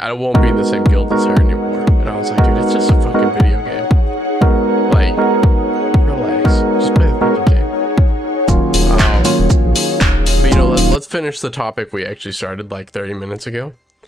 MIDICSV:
0, 0, Header, 1, 5, 480
1, 0, Start_track
1, 0, Key_signature, 5, "minor"
1, 0, Tempo, 508475
1, 329, Time_signature, 4, 2, 24, 8
1, 10341, End_track
2, 0, Start_track
2, 0, Title_t, "Ambient pad"
2, 0, Program_c, 0, 92
2, 329, Note_on_c, 0, 63, 74
2, 543, Note_on_c, 0, 78, 82
2, 548, Note_on_c, 0, 68, 82
2, 714, Note_on_c, 0, 73, 88
2, 8010, Note_off_c, 0, 78, 0
2, 8770, Note_on_c, 0, 77, 76
2, 10341, Note_off_c, 0, 63, 0
2, 10341, Note_off_c, 0, 68, 0
2, 10341, Note_off_c, 0, 73, 0
2, 10341, Note_off_c, 0, 77, 0
2, 10341, End_track
3, 0, Start_track
3, 0, Title_t, "Synth stab"
3, 0, Program_c, 1, 62
3, 323, Note_on_c, 1, 56, 89
3, 326, Note_on_c, 1, 59, 76
3, 329, Note_on_c, 1, 63, 79
3, 332, Note_on_c, 1, 66, 77
3, 335, Note_on_c, 1, 70, 99
3, 1022, Note_off_c, 1, 56, 0
3, 1023, Note_off_c, 1, 59, 0
3, 1025, Note_off_c, 1, 63, 0
3, 1026, Note_off_c, 1, 66, 0
3, 1028, Note_off_c, 1, 70, 0
3, 1043, Note_on_c, 1, 56, 73
3, 1046, Note_on_c, 1, 59, 65
3, 1049, Note_on_c, 1, 63, 68
3, 1052, Note_on_c, 1, 66, 67
3, 1055, Note_on_c, 1, 70, 82
3, 2222, Note_off_c, 1, 56, 0
3, 2223, Note_off_c, 1, 59, 0
3, 2225, Note_off_c, 1, 63, 0
3, 2226, Note_off_c, 1, 66, 0
3, 2228, Note_off_c, 1, 70, 0
3, 2243, Note_on_c, 1, 56, 89
3, 2246, Note_on_c, 1, 59, 85
3, 2249, Note_on_c, 1, 63, 82
3, 2252, Note_on_c, 1, 66, 87
3, 2255, Note_on_c, 1, 70, 99
3, 2942, Note_off_c, 1, 56, 0
3, 2943, Note_off_c, 1, 59, 0
3, 2945, Note_off_c, 1, 63, 0
3, 2946, Note_off_c, 1, 66, 0
3, 2948, Note_off_c, 1, 70, 0
3, 2966, Note_on_c, 1, 56, 80
3, 2967, Note_on_c, 1, 59, 71
3, 2969, Note_on_c, 1, 63, 74
3, 2970, Note_on_c, 1, 66, 71
3, 2972, Note_on_c, 1, 70, 86
3, 3091, Note_off_c, 1, 56, 0
3, 3092, Note_off_c, 1, 59, 0
3, 3092, Note_off_c, 1, 63, 0
3, 3093, Note_off_c, 1, 66, 0
3, 3094, Note_off_c, 1, 70, 0
3, 4163, Note_on_c, 1, 56, 91
3, 4166, Note_on_c, 1, 59, 78
3, 4169, Note_on_c, 1, 63, 82
3, 4172, Note_on_c, 1, 66, 81
3, 4175, Note_on_c, 1, 70, 98
3, 4862, Note_off_c, 1, 56, 0
3, 4863, Note_off_c, 1, 59, 0
3, 4865, Note_off_c, 1, 63, 0
3, 4866, Note_off_c, 1, 66, 0
3, 4868, Note_off_c, 1, 70, 0
3, 4883, Note_on_c, 1, 56, 74
3, 4886, Note_on_c, 1, 59, 70
3, 4890, Note_on_c, 1, 63, 66
3, 4892, Note_on_c, 1, 66, 65
3, 4895, Note_on_c, 1, 70, 86
3, 6062, Note_off_c, 1, 56, 0
3, 6063, Note_off_c, 1, 59, 0
3, 6065, Note_off_c, 1, 63, 0
3, 6066, Note_off_c, 1, 66, 0
3, 6068, Note_off_c, 1, 70, 0
3, 6083, Note_on_c, 1, 56, 95
3, 6086, Note_on_c, 1, 59, 89
3, 6089, Note_on_c, 1, 63, 87
3, 6092, Note_on_c, 1, 66, 84
3, 6095, Note_on_c, 1, 70, 104
3, 6782, Note_off_c, 1, 56, 0
3, 6783, Note_off_c, 1, 59, 0
3, 6785, Note_off_c, 1, 63, 0
3, 6786, Note_off_c, 1, 66, 0
3, 6788, Note_off_c, 1, 70, 0
3, 6806, Note_on_c, 1, 56, 83
3, 6808, Note_on_c, 1, 59, 74
3, 6809, Note_on_c, 1, 63, 71
3, 6811, Note_on_c, 1, 66, 75
3, 6812, Note_on_c, 1, 70, 91
3, 6931, Note_off_c, 1, 56, 0
3, 6932, Note_off_c, 1, 59, 0
3, 6932, Note_off_c, 1, 63, 0
3, 6933, Note_off_c, 1, 66, 0
3, 6934, Note_off_c, 1, 70, 0
3, 8003, Note_on_c, 1, 51, 90
3, 8006, Note_on_c, 1, 54, 76
3, 8010, Note_on_c, 1, 58, 78
3, 8012, Note_on_c, 1, 61, 81
3, 8015, Note_on_c, 1, 65, 95
3, 8702, Note_off_c, 1, 51, 0
3, 8703, Note_off_c, 1, 54, 0
3, 8705, Note_off_c, 1, 58, 0
3, 8707, Note_off_c, 1, 61, 0
3, 8708, Note_off_c, 1, 65, 0
3, 8724, Note_on_c, 1, 51, 75
3, 8727, Note_on_c, 1, 54, 71
3, 8730, Note_on_c, 1, 58, 71
3, 8733, Note_on_c, 1, 61, 69
3, 8736, Note_on_c, 1, 65, 81
3, 9902, Note_off_c, 1, 51, 0
3, 9904, Note_off_c, 1, 54, 0
3, 9905, Note_off_c, 1, 58, 0
3, 9907, Note_off_c, 1, 61, 0
3, 9908, Note_off_c, 1, 65, 0
3, 9923, Note_on_c, 1, 51, 92
3, 9926, Note_on_c, 1, 54, 86
3, 9929, Note_on_c, 1, 58, 84
3, 9932, Note_on_c, 1, 61, 84
3, 9935, Note_on_c, 1, 65, 101
3, 10341, Note_off_c, 1, 51, 0
3, 10341, Note_off_c, 1, 54, 0
3, 10341, Note_off_c, 1, 58, 0
3, 10341, Note_off_c, 1, 61, 0
3, 10341, Note_off_c, 1, 65, 0
3, 10341, End_track
4, 0, Start_track
4, 0, Title_t, "Analog synth bass"
4, 0, Program_c, 2, 38
4, 8009, Note_on_c, 2, 27, 93
4, 8116, Note_off_c, 2, 27, 0
4, 8249, Note_on_c, 2, 27, 78
4, 8577, Note_off_c, 2, 27, 0
4, 8628, Note_on_c, 2, 34, 90
4, 8706, Note_off_c, 2, 34, 0
4, 8868, Note_on_c, 2, 27, 83
4, 8946, Note_off_c, 2, 27, 0
4, 9108, Note_on_c, 2, 34, 86
4, 9186, Note_off_c, 2, 34, 0
4, 9449, Note_on_c, 2, 27, 86
4, 9892, Note_off_c, 2, 27, 0
4, 9929, Note_on_c, 2, 27, 93
4, 10036, Note_off_c, 2, 27, 0
4, 10169, Note_on_c, 2, 27, 78
4, 10341, Note_off_c, 2, 27, 0
4, 10341, End_track
5, 0, Start_track
5, 0, Title_t, "Drums"
5, 329, Note_on_c, 9, 36, 105
5, 424, Note_off_c, 9, 36, 0
5, 809, Note_on_c, 9, 36, 103
5, 904, Note_off_c, 9, 36, 0
5, 1289, Note_on_c, 9, 36, 116
5, 1384, Note_off_c, 9, 36, 0
5, 1769, Note_on_c, 9, 36, 96
5, 1864, Note_off_c, 9, 36, 0
5, 2249, Note_on_c, 9, 36, 115
5, 2344, Note_off_c, 9, 36, 0
5, 2729, Note_on_c, 9, 36, 104
5, 2824, Note_off_c, 9, 36, 0
5, 3209, Note_on_c, 9, 36, 117
5, 3304, Note_off_c, 9, 36, 0
5, 3689, Note_on_c, 9, 36, 102
5, 3783, Note_off_c, 9, 36, 0
5, 4169, Note_on_c, 9, 36, 112
5, 4263, Note_off_c, 9, 36, 0
5, 4649, Note_on_c, 9, 36, 108
5, 4743, Note_off_c, 9, 36, 0
5, 5129, Note_on_c, 9, 36, 118
5, 5223, Note_off_c, 9, 36, 0
5, 5609, Note_on_c, 9, 36, 103
5, 5703, Note_off_c, 9, 36, 0
5, 6089, Note_on_c, 9, 36, 114
5, 6183, Note_off_c, 9, 36, 0
5, 6569, Note_on_c, 9, 36, 106
5, 6663, Note_off_c, 9, 36, 0
5, 7049, Note_on_c, 9, 36, 115
5, 7143, Note_off_c, 9, 36, 0
5, 7529, Note_on_c, 9, 36, 102
5, 7624, Note_off_c, 9, 36, 0
5, 8009, Note_on_c, 9, 36, 110
5, 8009, Note_on_c, 9, 82, 85
5, 8103, Note_off_c, 9, 82, 0
5, 8104, Note_off_c, 9, 36, 0
5, 8249, Note_on_c, 9, 82, 63
5, 8250, Note_on_c, 9, 46, 95
5, 8344, Note_off_c, 9, 46, 0
5, 8344, Note_off_c, 9, 82, 0
5, 8489, Note_on_c, 9, 36, 100
5, 8489, Note_on_c, 9, 38, 113
5, 8489, Note_on_c, 9, 82, 88
5, 8491, Note_on_c, 9, 39, 105
5, 8584, Note_off_c, 9, 36, 0
5, 8584, Note_off_c, 9, 38, 0
5, 8584, Note_off_c, 9, 82, 0
5, 8585, Note_off_c, 9, 39, 0
5, 8628, Note_on_c, 9, 38, 51
5, 8722, Note_off_c, 9, 38, 0
5, 8729, Note_on_c, 9, 82, 66
5, 8730, Note_on_c, 9, 46, 101
5, 8824, Note_off_c, 9, 46, 0
5, 8824, Note_off_c, 9, 82, 0
5, 8969, Note_on_c, 9, 36, 114
5, 8970, Note_on_c, 9, 82, 86
5, 9064, Note_off_c, 9, 36, 0
5, 9064, Note_off_c, 9, 82, 0
5, 9209, Note_on_c, 9, 82, 66
5, 9210, Note_on_c, 9, 46, 104
5, 9304, Note_off_c, 9, 46, 0
5, 9304, Note_off_c, 9, 82, 0
5, 9449, Note_on_c, 9, 36, 103
5, 9449, Note_on_c, 9, 38, 113
5, 9449, Note_on_c, 9, 82, 81
5, 9451, Note_on_c, 9, 39, 111
5, 9544, Note_off_c, 9, 36, 0
5, 9544, Note_off_c, 9, 38, 0
5, 9544, Note_off_c, 9, 82, 0
5, 9546, Note_off_c, 9, 39, 0
5, 9689, Note_on_c, 9, 82, 64
5, 9690, Note_on_c, 9, 46, 102
5, 9784, Note_off_c, 9, 46, 0
5, 9784, Note_off_c, 9, 82, 0
5, 9929, Note_on_c, 9, 36, 109
5, 9929, Note_on_c, 9, 82, 89
5, 10024, Note_off_c, 9, 36, 0
5, 10024, Note_off_c, 9, 82, 0
5, 10169, Note_on_c, 9, 46, 95
5, 10170, Note_on_c, 9, 82, 63
5, 10264, Note_off_c, 9, 46, 0
5, 10264, Note_off_c, 9, 82, 0
5, 10308, Note_on_c, 9, 38, 56
5, 10341, Note_off_c, 9, 38, 0
5, 10341, End_track
0, 0, End_of_file